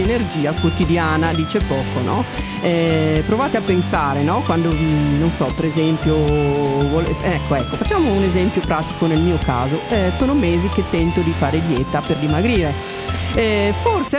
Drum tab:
CC |------------|x-----------|------------|x-----------|
RD |x-x-x-x-x-x-|--x-x-x-x-x-|x-x-x-x-x-x-|--x-x-x-x-x-|
SD |------o-----|------o-----|------o-----|------o-----|
BD |o-----o-----|o-----o-----|o-----o-----|o-----o-----|

CC |------------|x-----------|------------|x-----------|
RD |x-x-x-x-x---|--x-x-x-x-x-|x-x-x-x-x-x-|--x-x-x-x-x-|
SD |------o---oo|------o-----|------o-----|------o-----|
BD |o-----o-----|o-----o-----|o-----o-----|o-----o-----|

CC |------------|
RD |x-x-x-x-x-x-|
SD |------o-----|
BD |o-----o-----|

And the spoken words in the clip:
energia quotidiana, dice poco, no? Eh, provate a pensare, no? Quando vi, non so, per esempio, vole... ecco, ecco, facciamo un esempio pratico nel mio caso. Eh, sono mesi che tento di fare dieta per dimagrire. Eh, forse